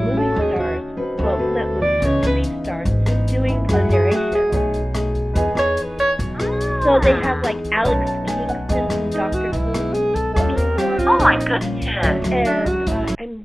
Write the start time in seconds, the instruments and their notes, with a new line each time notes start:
Already playing: upright bass A1, nylon-string guitar A2 F#3 C#4 E4, alto saxophone E4, grand piano F#4 C#5 E5
0.14 nylon-string guitar A3 C#4 F#4
0.18 alto saxophone A4
0.32 nylon-string guitar D#3, grand piano C#4 F#4
0.36 upright bass D#2, grand piano A4 D#5
0.41 alto saxophone G#4
0.56 upright bass D#2, alto saxophone F#4
0.97 nylon-string guitar C4 F#4 B4
1.17 upright bass D2, nylon-string guitar D3, grand piano C4 F#4 B4
1.23 alto saxophone A4, grand piano E5
1.39 nylon-string guitar C4 F#4 B4
1.81 nylon-string guitar E3 B3 D#4, alto saxophone D5
2.00 upright bass C#2, nylon-string guitar C#3, grand piano C#4 B4, kick, closed hi-hat
2.06 alto saxophone C#5, grand piano D#5
2.23 upright bass C#2, nylon-string guitar E3 B3 D#4, alto saxophone B4, cross-stick, closed hi-hat
2.44 closed hi-hat
2.65 kick, closed hi-hat
2.86 upright bass G#1, nylon-string guitar G#2, kick, closed hi-hat
3.06 nylon-string guitar E3 B3 D#4, cross-stick, closed hi-hat
3.28 closed hi-hat
3.47 grand piano C#4 E4 B4 E5, kick, closed hi-hat
3.67 upright bass F#2, nylon-string guitar F#3 A3 E4 G#4, grand piano E4 G#4, kick, cross-stick, closed hi-hat
3.73 grand piano F#5
3.89 upright bass F#2, alto saxophone G#4, closed hi-hat
4.11 nylon-string guitar A3 E4 G#4, cross-stick, closed hi-hat
4.16 alto saxophone F#4
4.32 alto saxophone G#4, kick, closed hi-hat
4.49 upright bass B1, nylon-string guitar B2 A3 D#4, grand piano D#4, kick, closed hi-hat
4.54 nylon-string guitar G#4, grand piano C#5 G#5
4.74 closed hi-hat
4.94 nylon-string guitar A3 D#4 G#4, cross-stick, closed hi-hat
5.15 kick, closed hi-hat
5.34 upright bass E2, nylon-string guitar E3 B3 D#4 G#4, grand piano B4 D#5 G#5, kick, closed hi-hat
5.55 upright bass E2, nylon-string guitar B3 D#4 G#4, alto saxophone C#5, cross-stick, closed hi-hat
5.77 closed hi-hat
5.83 alto saxophone B4
5.98 alto saxophone C#5, kick, closed hi-hat
6.18 upright bass B1, nylon-string guitar B2, kick, closed hi-hat
6.40 nylon-string guitar B3 D#4 G#4, cross-stick, closed hi-hat
6.61 closed hi-hat
6.81 kick, closed hi-hat
7.02 upright bass E2, nylon-string guitar E3 B3 D#4 G#4, kick, cross-stick, closed hi-hat
7.23 upright bass E2, closed hi-hat
7.43 nylon-string guitar B3 D#4 G#4, cross-stick, closed hi-hat
7.65 kick, closed hi-hat
7.83 upright bass B1, nylon-string guitar B2 A3 C#4 D#4, grand piano D#4 B4 C#5, kick, closed hi-hat
7.88 grand piano A5
8.07 grand piano A5, closed hi-hat
8.26 nylon-string guitar A3 C#4 D#4, grand piano G#5, cross-stick, closed hi-hat
8.48 grand piano F#5, kick, closed hi-hat
8.68 upright bass E2, nylon-string guitar E3 G#3 B3 D#4, grand piano B4 D#5 G#5, kick, closed hi-hat
8.89 upright bass E2, nylon-string guitar G#3 B3 D#4, cross-stick, closed hi-hat
9.11 alto saxophone D#4, closed hi-hat
9.32 alto saxophone F#4, kick, closed hi-hat
9.51 upright bass B1, nylon-string guitar B2, alto saxophone E4, kick, closed hi-hat
9.73 nylon-string guitar G#3 B3 D#4, cross-stick, closed hi-hat
9.93 alto saxophone G#4, closed hi-hat
10.14 alto saxophone A4, kick, closed hi-hat
10.33 upright bass D#2, nylon-string guitar D#3 G3 C#4 F4, grand piano D#4 G4, alto saxophone A4, kick, cross-stick, closed hi-hat
10.37 grand piano C#5 F5
10.57 upright bass D#2, alto saxophone A#4, closed hi-hat
10.77 nylon-string guitar G3 C#4 F4, alto saxophone G4, cross-stick, closed hi-hat
10.99 alto saxophone F4, kick, closed hi-hat
11.18 upright bass A#1, nylon-string guitar A#2, alto saxophone D#4, kick, closed hi-hat
11.40 closed hi-hat
11.61 nylon-string guitar G3 C#4 F4, cross-stick, closed hi-hat
11.82 kick, closed hi-hat
12.02 upright bass D2, nylon-string guitar D3 F#3 C#4 E4, grand piano F#4 C#5 E5, kick, closed hi-hat
12.22 upright bass D2, nylon-string guitar F#3 C#4 E4, cross-stick, closed hi-hat
12.45 alto saxophone D4, closed hi-hat
12.66 alto saxophone F#4, kick, closed hi-hat
12.87 upright bass A1, nylon-string guitar A2, alto saxophone E4, kick, closed hi-hat
13.07 nylon-string guitar F#3 C#4 E4, cross-stick, closed hi-hat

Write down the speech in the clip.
movie stars. Well, not movie stars, TV stars doing the narration. Ah. So they have Ah. like Alex Kingston from Doctor Who doing one. Oh my goodness! And uh, I'm